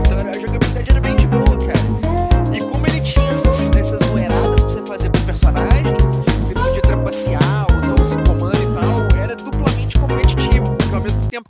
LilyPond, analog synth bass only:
\new Staff \with { instrumentName = "Analog synth bass" } { \clef bass \time 4/4 \key aes \mixolydian \tempo 4 = 106 aes,,8 r16 aes,,16 aes,,8 bes,,8 c,8 c,8 aes,,8 f,,8 | bes,,8 r16 bes,,16 des,8 ees,8 ees,8 aes,,8 bes,,8 aes,,8~ | aes,,8 r16 aes,,16 aes,,8 bes,,8 c,8 c,8 aes,,8 f,,8 | bes,,8 r16 bes,,16 des,8 ees,8 ees,8 aes,,8 bes,,8 aes,,8~ |
aes,,8 r16 aes,,16 aes,,8 bes,,8 c,8 c,8 ges,,8 aes,,8 | }